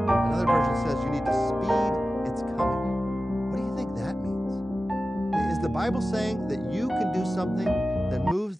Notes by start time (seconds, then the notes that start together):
Already playing: F#2 G#3 A#3 D#5 G#5 C6 D#6
0.08 A#1 D5 G5 A#5 D6
0.29 A#3
0.47 C4 C5 F5 G#5 C6
0.69 A#3
0.89 C4
1.08 D4
1.26 C4 G4 C5 D#5 G5
1.49 A#3
1.69 C4 A#4 D#5 G5 A#5
1.92 A#3
2.14 C4
2.37 A#3
2.59 C2 C5 F5 A5 C6
2.84 G3
3.06 C4
3.29 G3
3.53 C4
3.76 D4
4.00 C4
4.24 G3
4.46 C4
4.69 G3
4.90 C4 A5
5.15 G3
5.33 D#2 G#5
5.62 A#2
5.88 F#3
6.14 C4
6.40 D#4
6.65 C4
6.90 D#4 F#5
7.16 F#3
7.42 A#2
7.66 B1 D#5
7.95 F#2
8.24 F#3 A#5